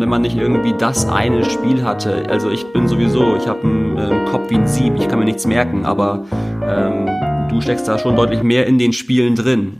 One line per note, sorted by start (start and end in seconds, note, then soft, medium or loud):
0.07 0.45 A#1 medium
0.38 0.52 G#4 medium
0.51 0.82 A3 soft
0.51 0.82 A#3 soft
0.51 0.82 C4 soft
0.51 0.83 D4 soft
0.51 1.23 A#4 medium
0.96 1.35 F1 medium
0.96 1.35 A2 medium
1.29 1.42 A4 medium
1.40 1.72 A3 medium
1.40 1.72 A#3 soft
1.40 1.72 C4 soft
1.40 1.72 D4 medium
1.40 2.12 A#4 medium
1.86 2.25 G#2 medium
2.14 2.29 F#4 medium
2.30 2.62 G#3 soft
2.30 2.62 B3 soft
2.30 2.62 F#4 medium
2.30 3.00 A#4 medium
2.75 3.14 C#2 medium
2.75 3.14 F3 medium
3.05 3.19 G#4 medium
3.19 3.50 B3 medium
3.19 3.51 C#4 medium
3.19 3.51 D#4 medium
3.19 3.51 F4 medium
3.19 3.90 A#4 medium
3.65 4.03 D#2 medium
3.91 3.93 F#4 soft
3.95 4.09 G4 medium
4.10 4.40 G3 soft
4.10 4.40 D4 soft
4.10 4.41 D#4 soft
4.10 4.41 F4 medium
4.10 4.80 A#4 medium
4.54 4.92 A#1 medium
4.54 4.92 D3 medium
4.84 4.98 G#4 medium
4.98 5.29 G3 medium
4.98 5.29 D4 medium
4.98 5.29 D#4 medium
4.98 5.29 F4 medium
4.98 5.69 A#4 medium
5.44 5.82 E2 medium
5.87 6.18 G3 soft
5.87 6.18 D4 soft
5.87 6.18 E4 soft
6.32 6.70 A1 medium
6.62 6.76 D5 medium
6.76 7.07 G3 medium
6.76 7.07 A3 medium
6.76 7.07 C#4 soft
6.76 7.07 F4 medium
6.76 7.05 E5 medium
7.07 7.20 F#5 medium
7.21 7.59 D2 medium
7.21 7.91 F5 medium
7.65 7.96 C4 medium
7.65 7.96 D4 soft
7.65 7.96 F4 medium
7.95 8.09 D#5 medium
8.10 8.42 A1 medium
8.10 8.39 D5 medium